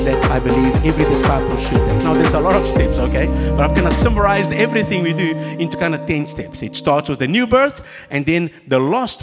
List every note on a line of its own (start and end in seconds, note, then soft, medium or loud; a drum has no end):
0.00 0.20 G#1 medium
0.00 2.76 C4 medium
0.00 2.76 A#4 medium
0.00 2.21 C5 medium
0.00 2.76 G5 medium
0.00 2.77 A#5 medium
0.12 0.38 C4 medium
0.12 0.38 G4 medium
0.12 0.38 G#4 medium
0.12 0.38 A#4 loud
0.12 cross-stick medium
0.12 closed hi-hat medium
0.12 ride medium
0.12 shaker soft
0.24 kick loud
0.24 snare loud
0.24 clap loud
0.24 closed hi-hat medium
0.24 shaker medium
0.38 shaker soft
0.49 0.70 G#1 loud
0.49 0.74 C4 medium
0.49 0.74 G4 medium
0.49 0.74 G#4 medium
0.49 0.74 A#4 medium
0.49 cross-stick medium
0.49 snare loud
0.49 open hi-hat loud
0.49 ride medium
0.49 shaker medium
0.63 snare loud
0.63 closed hi-hat medium
0.63 ride medium
0.63 shaker soft
0.74 kick loud
0.74 snare loud
0.74 closed hi-hat medium
0.74 ride medium
0.74 shaker soft
0.88 cross-stick medium
0.88 snare loud
0.88 ride medium
0.88 shaker soft
0.99 1.21 G#1 loud
0.99 1.24 C4 loud
0.99 1.24 G4 medium
0.99 1.25 G#4 medium
0.99 1.25 A#4 loud
0.99 snare loud
0.99 open hi-hat loud
0.99 ride medium
0.99 shaker loud
1.14 snare loud
1.14 closed hi-hat medium
1.14 ride medium
1.14 shaker soft
1.24 kick loud
1.24 snare loud
1.24 clap loud
1.24 closed hi-hat medium
1.24 shaker medium
1.39 1.53 C4 medium
1.39 1.53 G4 medium
1.39 1.53 G#4 medium
1.39 1.53 A#4 medium
1.39 shaker soft
1.49 1.71 G#1 loud
1.49 snare loud
1.49 open hi-hat loud
1.49 ride medium
1.49 shaker medium
1.64 snare loud
1.64 closed hi-hat medium
1.64 ride medium
1.64 shaker soft
1.75 2.11 C4 medium
1.75 2.11 G4 medium
1.75 2.11 G#4 medium
1.75 2.11 A#4 loud
1.75 kick loud
1.75 cross-stick medium
1.75 snare loud
1.75 closed hi-hat medium
1.75 shaker medium
1.89 1.98 G#2 medium
1.89 snare loud
1.89 open hi-hat medium
1.89 ride medium
1.89 shaker soft
2.00 2.22 D#1 loud
2.00 open hi-hat loud
2.00 shaker medium
2.14 2.40 C4 loud
2.14 2.40 G4 medium
2.14 2.40 G#4 medium
2.14 2.40 A#4 loud
2.14 closed hi-hat medium
2.14 ride medium
2.14 shaker soft
2.25 kick loud
2.25 snare loud
2.25 clap loud
2.25 closed hi-hat medium
2.25 shaker soft
2.40 cross-stick medium
2.40 shaker soft
2.50 2.72 G#1 medium
2.50 2.74 C4 medium
2.50 2.74 G4 medium
2.50 2.75 G#4 medium
2.50 2.75 A#4 loud
2.50 snare loud
2.50 open hi-hat loud
2.50 ride medium
2.50 shaker medium
2.65 closed hi-hat medium
2.65 ride soft
2.65 shaker soft
2.75 4.23 C2 loud
2.75 7.50 D#3 medium
2.75 7.50 C4 medium
2.75 7.50 D4 medium
2.75 7.51 D#4 medium
2.75 7.51 A#4 medium
2.75 7.50 C5 medium
2.75 kick loud
2.75 crash medium
2.84 7.55 D5 medium
2.92 7.55 A#5 medium
3.77 snare medium
3.91 snare medium
4.02 kick loud